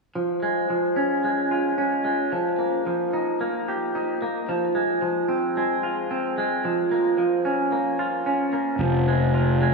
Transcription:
0.15 0.69 F3 soft
0.43 1.23 G#3 soft
0.70 2.05 F3 soft
0.96 1.77 C#4 soft
1.24 2.03 G#3 soft
1.51 2.32 F4 soft
1.78 2.32 C#4 soft
2.05 2.32 G#3 soft
2.32 2.85 F3 soft
2.59 3.40 A#3 soft
2.87 4.21 F3 soft
3.13 3.94 D#4 soft
3.41 4.21 A#3 soft
3.68 4.49 G4 soft
3.95 4.48 D#4 soft
4.22 4.48 A#3 soft
4.49 5.02 F3 soft
4.75 5.56 G#3 soft
5.02 6.64 F3 soft
5.29 6.10 C4 soft
5.57 6.37 G#3 soft
5.83 7.99 F4 soft
6.11 6.64 C4 soft
6.38 6.64 G#3 soft
6.65 7.17 F3 soft
6.91 7.71 A#3 soft
7.18 8.53 F3 soft
7.45 8.25 C#4 soft
7.72 8.52 A#3 soft
7.99 8.80 F4 soft
8.26 8.80 C#4 soft
8.53 8.80 A#3 soft
8.79 9.74 F1 soft
8.79 9.74 F3 soft
9.08 9.60 G#3 soft
9.34 9.74 F4 soft
9.62 9.74 G#3 soft

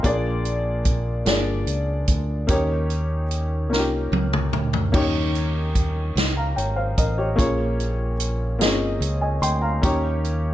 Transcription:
0.00 0.78 A#3 medium
0.00 0.79 F4 medium
0.00 0.22 G5 soft
0.00 0.22 C6 medium
0.04 1.22 A#1 medium
0.04 1.23 A#2 medium
0.04 0.79 D4 medium
0.04 0.79 G#4 medium
0.04 0.80 D5 medium
0.04 kick medium
0.04 closed hi-hat medium
0.45 closed hi-hat soft
0.85 kick medium
0.85 closed hi-hat medium
1.25 1.64 G1 medium
1.25 2.01 A#3 medium
1.25 2.01 D4 medium
1.25 2.01 F4 medium
1.25 2.02 G#4 medium
1.25 2.02 D5 medium
1.25 snare medium
1.25 closed hi-hat medium
1.67 2.04 C#2 medium
1.67 closed hi-hat soft
2.08 2.46 D2 medium
2.08 kick medium
2.08 closed hi-hat medium
2.47 3.71 D#2 medium
2.47 3.67 D#3 medium
2.47 3.23 A#3 medium
2.47 3.23 C#4 medium
2.47 3.24 D#4 medium
2.47 3.24 G4 medium
2.47 3.24 C#5 medium
2.47 kick loud
2.47 closed hi-hat medium
2.90 closed hi-hat soft
3.31 closed hi-hat medium
3.69 4.08 C2 medium
3.69 4.45 A#3 medium
3.69 4.46 C#4 medium
3.69 4.46 D#4 medium
3.69 3.78 F4 soft
3.69 4.47 A#4 medium
3.69 snare soft
3.79 4.50 G4 medium
4.12 4.49 C#2 medium
4.12 high tom medium
4.33 mid tom medium
4.53 4.90 D2 medium
4.53 mid tom medium
4.73 floor tom medium
4.92 6.12 D#2 medium
4.92 6.12 D#3 medium
4.92 5.68 A#3 medium
4.92 5.68 C#4 medium
4.92 5.69 D#4 medium
4.92 5.69 G4 medium
4.92 5.69 C#5 medium
4.92 kick loud
4.92 crash medium
5.35 closed hi-hat soft
5.75 kick medium
5.75 closed hi-hat medium
6.15 6.53 C#2 medium
6.15 snare medium
6.15 closed hi-hat medium
6.37 6.56 F5 soft
6.37 6.56 A#5 medium
6.56 6.94 G#1 medium
6.56 6.76 C#5 soft
6.56 6.76 G5 soft
6.56 closed hi-hat soft
6.76 6.96 C5 medium
6.76 6.96 F5 medium
6.98 7.35 A1 medium
6.98 7.17 A#4 medium
6.98 7.17 D#5 medium
6.98 kick medium
6.98 closed hi-hat medium
7.18 7.57 G4 medium
7.18 7.37 C#5 medium
7.36 8.60 A#1 medium
7.36 8.56 A#2 medium
7.36 8.12 A#3 medium
7.36 8.12 C#4 medium
7.36 8.13 F4 medium
7.36 8.13 G#4 medium
7.36 8.14 C#5 medium
7.36 kick medium
7.36 closed hi-hat medium
7.80 closed hi-hat soft
8.20 closed hi-hat medium
8.59 8.98 G1 medium
8.59 9.35 A#3 medium
8.59 8.67 C4 soft
8.59 9.36 F4 medium
8.59 9.36 G#4 medium
8.59 9.02 D#5 medium
8.59 snare medium
8.59 closed hi-hat medium
8.66 9.38 C#4 medium
9.00 9.39 C#2 medium
9.00 closed hi-hat medium
9.21 9.42 D#5 soft
9.21 9.41 G#5 medium
9.42 9.80 D2 medium
9.42 9.62 G5 medium
9.42 9.62 C6 medium
9.42 closed hi-hat medium
9.62 10.01 F5 medium
9.62 10.01 A#5 medium
9.81 10.53 D#2 medium
9.81 10.53 D#3 medium
9.81 10.53 A#3 medium
9.81 10.53 C#4 medium
9.81 10.53 D#4 medium
9.81 10.53 G4 medium
9.81 10.53 C#5 medium
9.81 kick medium
9.81 closed hi-hat medium
10.25 closed hi-hat soft

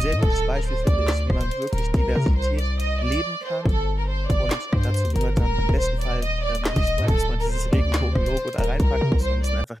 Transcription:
0.00 0.14 D#1 loud
0.00 0.20 D#5 medium
0.00 closed hi-hat medium
0.12 0.22 A#2 loud
0.12 closed hi-hat medium
0.22 0.84 D1 loud
0.22 0.53 A4 loud
0.22 kick loud
0.22 closed hi-hat medium
0.55 0.63 A#4 medium
0.65 0.82 C5 medium
0.87 1.28 D2 loud
0.87 1.27 D5 medium
0.87 kick medium
0.87 closed hi-hat medium
1.08 snare loud
1.08 clap medium
1.08 closed hi-hat medium
1.30 1.50 D1 loud
1.30 1.70 C5 medium
1.30 kick loud
1.30 cross-stick medium
1.41 closed hi-hat medium
1.51 closed hi-hat medium
1.62 closed hi-hat soft
1.67 closed hi-hat medium
1.73 1.93 D1 loud
1.73 1.89 A#4 medium
1.73 closed hi-hat medium
1.78 closed hi-hat medium
1.94 2.15 C2 loud
1.94 2.34 A#4 loud
1.94 kick loud
1.94 closed hi-hat medium
2.15 2.26 C3 loud
2.26 3.19 C2 loud
2.26 kick loud
2.37 2.53 C5 medium
2.59 2.75 D5 medium
2.59 closed hi-hat medium
2.80 2.96 D#5 medium
2.80 closed hi-hat medium
3.01 3.42 D5 medium
3.12 closed hi-hat medium
3.44 3.60 C5 medium
3.66 4.27 G1 loud
3.66 3.96 A4 loud
3.66 kick loud
3.66 closed hi-hat soft
3.98 4.06 A#4 medium
4.08 4.24 C5 medium
4.30 4.50 G1 loud
4.30 4.70 D5 medium
4.30 kick medium
4.30 closed hi-hat medium
4.50 snare loud
4.50 clap loud
4.50 closed hi-hat medium
4.73 5.06 G2 loud
4.73 5.13 C5 medium
4.73 kick medium
4.73 cross-stick medium
4.83 closed hi-hat medium
4.94 closed hi-hat medium
5.05 5.15 D2 medium
5.05 closed hi-hat soft
5.10 closed hi-hat medium
5.16 5.36 G1 loud
5.16 5.32 A#4 medium
5.16 closed hi-hat medium
5.21 closed hi-hat medium
5.37 5.58 D#1 loud
5.37 5.77 A#4 loud
5.37 kick loud
5.37 closed hi-hat medium
5.58 5.68 D#1 loud
5.69 6.72 D#1 loud
5.69 kick loud
5.80 5.96 C5 loud
6.01 6.17 D5 medium
6.01 closed hi-hat medium
6.22 6.39 D#5 medium
6.22 closed hi-hat medium
6.44 6.60 D5 medium
6.55 closed hi-hat medium
6.65 7.06 D#5 medium
6.65 snare loud
6.65 clap medium
6.76 6.99 D#1 loud
6.76 kick loud
6.76 closed hi-hat medium
6.87 closed hi-hat medium
6.98 7.08 A#2 loud
6.98 closed hi-hat medium
7.08 7.70 D1 loud
7.08 7.39 A4 loud
7.08 kick loud
7.08 closed hi-hat medium
7.40 7.48 A#4 medium
7.51 7.67 C5 medium
7.73 8.14 D2 loud
7.73 8.13 D5 medium
7.73 kick loud
7.73 closed hi-hat medium
7.93 snare loud
7.93 clap medium
7.93 closed hi-hat medium
8.15 8.36 D1 loud
8.15 8.56 C5 medium
8.15 kick medium
8.15 cross-stick medium
8.26 closed hi-hat medium
8.37 closed hi-hat medium
8.48 closed hi-hat soft
8.53 closed hi-hat medium
8.58 8.79 D1 loud
8.58 8.75 A#4 medium
8.58 closed hi-hat medium
8.64 closed hi-hat medium
8.80 9.00 C2 loud
8.80 9.20 A#4 loud
8.80 kick loud
8.80 closed hi-hat medium
9.01 9.11 C3 loud
9.12 9.63 C2 loud
9.12 kick loud
9.23 9.39 C5 loud
9.44 9.60 D5 medium
9.44 closed hi-hat medium

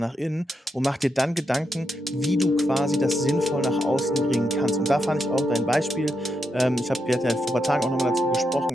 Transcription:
0.50 6.04 G3 medium
0.50 6.04 D4 medium
0.50 6.04 A4 medium
0.50 6.04 A#4 medium
0.50 closed hi-hat medium
0.67 closed hi-hat medium
0.84 closed hi-hat medium
1.02 closed hi-hat medium
1.19 closed hi-hat medium
1.37 closed hi-hat loud
1.54 closed hi-hat medium
1.72 closed hi-hat medium
1.89 closed hi-hat medium
2.07 closed hi-hat medium
2.24 closed hi-hat medium
2.42 closed hi-hat medium
2.59 closed hi-hat medium
2.76 closed hi-hat loud
2.94 closed hi-hat medium
3.11 closed hi-hat medium
3.29 closed hi-hat medium
3.46 closed hi-hat medium
3.64 closed hi-hat medium
3.81 closed hi-hat medium
3.99 closed hi-hat medium
4.16 closed hi-hat medium
4.33 closed hi-hat medium
4.51 closed hi-hat loud
4.68 closed hi-hat medium
4.86 closed hi-hat medium
5.03 closed hi-hat medium
5.21 closed hi-hat medium
5.38 closed hi-hat medium
5.55 closed hi-hat medium
5.73 closed hi-hat medium
5.90 closed hi-hat medium
6.08 8.70 F4 medium
6.08 8.70 C5 medium
6.08 8.70 G5 medium
6.08 8.70 A5 medium
6.08 closed hi-hat medium
6.25 closed hi-hat medium
6.43 closed hi-hat medium
6.60 closed hi-hat medium
6.78 closed hi-hat medium
6.95 closed hi-hat medium
7.13 closed hi-hat medium
7.30 closed hi-hat medium
7.47 closed hi-hat medium
7.65 closed hi-hat medium
7.82 closed hi-hat medium
8.00 closed hi-hat medium
8.17 closed hi-hat medium
8.35 closed hi-hat medium
8.52 closed hi-hat medium

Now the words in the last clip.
nach innen und mach dir dann Gedanken, wie du quasi das sinnvoll nach außen bringen kannst. Und da fand ich auch dein Beispiel, ähm, ich habe, ja vor paar Tagen auch nochmal dazu gesprochen,